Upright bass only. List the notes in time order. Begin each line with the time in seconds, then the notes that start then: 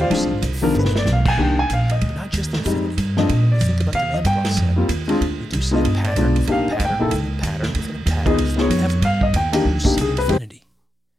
0.10 D2
0.21 C2
0.32 G#1
0.42 C2
0.74 G1
1.05 B1
1.38 C2
1.70 A#1
2.01 D2
2.33 D#2
2.65 F2
2.97 G2
3.29 A#2
3.60 F2
3.92 D#2
4.24 G2
4.56 F2
4.88 D#2
5.21 D2
5.52 C2
5.84 G1
6.16 B1
6.47 C2
6.67 muted upright bass stroke
6.79 D2
6.90 C2
7.00 A#1
7.11 C#2
7.43 D#2
7.74 D2
8.06 D#2
8.38 C#2
8.70 F2
9.01 G2
9.33 D#2
9.65 D2
9.97 C2
10.28 F2